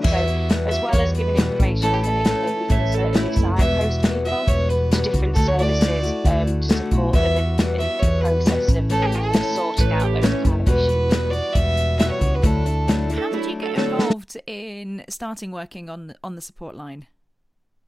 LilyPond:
<<
  \new Staff \with { instrumentName = "Fiddle" } { \time 4/4 \key e \dorian \tempo 4 = 136 e''4 r8 e''8 cis''8 b'4 r8 | a'16 g'16 a'2 r4. | e''4 r8 e''8 cis''8 b'4 r8 | a'16 cis''16 d''2 r4. |
e''4 r8 e''8 cis''8 b'4 r8 | a'16 g'16 a'2 r4. | b'4. d''8 e''4 e''16 cis''8 b'16 | a'4. r2 r8 | }
  \new Staff \with { instrumentName = "Electric slide guitar" } { \time 4/4 \key e \dorian r1 | r2 e''8 a'8 e'8. r16 | r1 | r1 |
r1 | r2 b'8 g'8 cis'8 r8 | r1 | r4 \tuplet 3/2 { r4 a'8 e'8 r8 a'8 } a'8. r16 | }
  \new Staff \with { instrumentName = "Steel-string acoustic guitar" } { \time 4/4 \key e \dorian <e, b, e g b fis'>8 <e g b fis'>8 <e, b, e g b fis'>8 <e g b fis'>8 <e g b fis'>4 <e, b, e g b fis'>8 <a cis' e'>8 | <a, e a cis' e'>8 <a cis' e'>8 <a, e a cis' e'>8 <a cis' e'>8 <e a cis' e'>4 <a, e a cis' e'>8 <a cis' e'>8 | <e, b, e g b fis'>8 <e g b fis'>8 <e, b, e g b fis'>8 <e g b fis'>8 <e g b fis'>4 <e, b, e g b fis'>8 <e g b fis'>8 | <d a e' fis'>8 <a e' fis'>8 <d a e' fis'>8 <a e' fis'>8 <d a e' fis'>4 <d a e' fis'>8 <a e' fis'>8 |
<e, b, e g b fis'>8 <e g b fis'>8 <e, b, e g b fis'>8 <e g b fis'>8 <e g b fis'>4 <e, b, e g b fis'>8 <a cis' e'>8 | <a, e a cis' e'>8 <a cis' e'>8 <a, e a cis' e'>8 <a cis' e'>8 <e a cis' e'>4 <a, e a cis' e'>8 <a cis' e'>8 | <e, b, e g b fis'>8 <e g b fis'>8 <e, b, e g b fis'>8 <e g b fis'>8 <e g b fis'>4 <e, b, e g b fis'>8 <e g b fis'>8 | <d fis a d' e'>8 <a d' e'>8 <d fis a d' e'>8 <a d' e'>8 <fis a d' e'>4 <d fis a d' e'>8 <a d' e'>8 | }
  \new Staff \with { instrumentName = "Picked electric bass" } { \clef bass \time 4/4 \key e \dorian e,2 e,4. a,,8~ | a,,4. r8 a,,4. fis,,8 | e,,2 e,,4. cis,8 | d,2 d,4. b,,8 |
e,2 e,4. a,,8~ | a,,4. r8 a,,4. fis,,8 | e,,2 e,,4. cis,8 | d,2 r2 | }
  \new DrumStaff \with { instrumentName = "Drums" } \drummode { \time 4/4 <cymc bd>8 hh8 <hh sn>8 hh8 <hh bd>8 hh8 <hh sn>8 <hh bd>8 | hh8 hh8 <hh sn>8 hh8 <hh bd>8 hh8 <hh sn>8 <hh bd>8 | <hh bd>8 hh8 <hh sn>8 hh8 <hh bd>8 hh8 <hh sn>8 <hh bd>8 | <hh bd>8 hh8 <hh sn>8 hh8 <hh bd>8 hh8 <hh sn>8 <hh bd>8 |
<hh bd>8 hh8 <hh sn>8 hh8 <hh bd>8 hh8 <hh sn>8 <hh bd>8 | hh8 hh8 <hh sn>8 hh8 <hh bd>8 hh8 <hh sn>8 <hh bd>8 | <hh bd>8 hh8 <hh sn>8 hh8 <hh bd>8 hh8 <hh sn>8 <hh bd>8 | <hh bd>8 hh8 <hh sn>8 hh8 r4 sn8 sn16 sn16 | }
>>